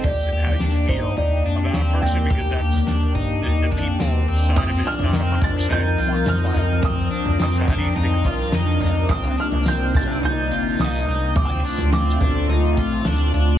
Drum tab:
CC |----------------|----------------|x---------------|----------------|
TB |----------------|----------------|x-x-x-x---x-x-x-|x-x-x-x---x-x-x-|
SD |----o-------o---|----o-------o---|----o-------o---|----o-------o---|
FT |o--o--o-o-----o-|o--o--o-o-------|o--o--o-o-----o-|o--o--o-o-----o-|
BD |o-----o---------|o-----o---o-----|o-----o---------|o-----o---o-----|

CC |----------------|----------------|
TB |x-x-x-x---x-x-x-|x-x-x-x---x-x-x-|
SD |----o-------o---|----o-------o---|
FT |o--o--o-o-------|o--o--o-o-------|
BD |o-----o---------|o-----o---o-----|